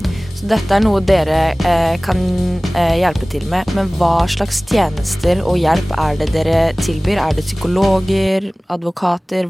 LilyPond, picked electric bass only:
\new Staff \with { instrumentName = "Picked electric bass" } { \clef bass \time 4/4 \key g \dorian \tempo 4 = 116 f,,4 f,,8 f,,8 d,8 c,8 f,,8 f,,8 | f,,8 f,,8 f,,4 f,,4 f,,8 d,8 | g,,4 g,,8 g,,8 f,,8 d,8 g,,8 g,,8 | g,,8 g,,8 g,,4 g,,4 g,,8 g,,8 | }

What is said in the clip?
Mm. Så dette er noe dere eh, kan hjelpe til med. Men hva slags tjenester og hjelp er det dere tilbyr? Er det psykologer, advokater?